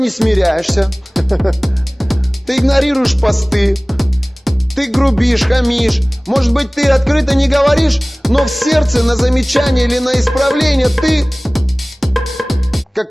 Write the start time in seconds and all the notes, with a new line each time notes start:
0.22 kick, closed hi-hat
0.35 closed hi-hat
0.45 closed hi-hat
0.59 closed hi-hat
0.69 kick, closed hi-hat
0.82 closed hi-hat
0.92 closed hi-hat
1.06 closed hi-hat
1.16 kick, closed hi-hat
1.29 closed hi-hat
1.40 kick
1.53 closed hi-hat
1.63 kick, closed hi-hat
1.77 closed hi-hat
1.87 closed hi-hat
2.00 kick, closed hi-hat
2.10 kick, closed hi-hat
2.24 closed hi-hat
2.34 closed hi-hat
2.47 closed hi-hat
2.58 kick, closed hi-hat
2.71 closed hi-hat
2.81 closed hi-hat
2.95 closed hi-hat
3.05 kick, closed hi-hat
3.18 closed hi-hat
3.29 kick
3.42 closed hi-hat
3.52 kick, closed hi-hat
3.66 closed hi-hat
3.76 closed hi-hat
3.89 kick, closed hi-hat
3.99 kick, closed hi-hat
4.13 closed hi-hat
4.23 closed hi-hat
4.36 closed hi-hat
4.47 kick, closed hi-hat
4.60 closed hi-hat
4.70 closed hi-hat
4.84 closed hi-hat
4.94 kick, closed hi-hat
5.07 closed hi-hat
5.18 kick
5.31 closed hi-hat
5.41 kick, closed hi-hat
5.55 closed hi-hat
5.65 closed hi-hat
5.78 kick, closed hi-hat
5.88 kick, closed hi-hat
6.02 closed hi-hat
6.12 closed hi-hat
6.26 closed hi-hat
6.36 kick, closed hi-hat
6.49 closed hi-hat
6.59 closed hi-hat
6.73 closed hi-hat
6.83 kick, closed hi-hat
6.96 closed hi-hat
7.07 kick
7.20 closed hi-hat
7.30 kick, closed hi-hat
7.44 closed hi-hat
7.54 closed hi-hat
7.67 kick, closed hi-hat
7.77 kick, closed hi-hat
7.91 closed hi-hat
8.01 open hi-hat
8.15 closed hi-hat
8.25 kick, closed hi-hat
8.38 cross-stick, closed hi-hat
8.48 open hi-hat
8.62 cross-stick, closed hi-hat
8.72 kick, closed hi-hat
8.85 closed hi-hat
8.96 kick, open hi-hat
9.09 closed hi-hat
9.19 kick, closed hi-hat
9.32 closed hi-hat
9.43 open hi-hat
9.56 kick, cross-stick, closed hi-hat
9.66 kick, closed hi-hat
9.80 closed hi-hat
9.90 open hi-hat
10.03 closed hi-hat
10.14 kick, closed hi-hat
10.27 cross-stick, closed hi-hat
10.37 open hi-hat
10.51 cross-stick, closed hi-hat
10.61 kick, closed hi-hat
10.74 closed hi-hat
10.85 kick, open hi-hat
10.98 cross-stick, closed hi-hat
11.08 kick, closed hi-hat
11.22 closed hi-hat
11.32 open hi-hat
11.45 kick, closed hi-hat
11.55 kick, closed hi-hat
11.69 closed hi-hat
11.79 open hi-hat
11.92 closed hi-hat
12.03 kick, closed hi-hat
12.16 cross-stick, closed hi-hat
12.26 open hi-hat
12.40 cross-stick, closed hi-hat
12.50 kick, closed hi-hat
12.63 closed hi-hat
12.73 kick, open hi-hat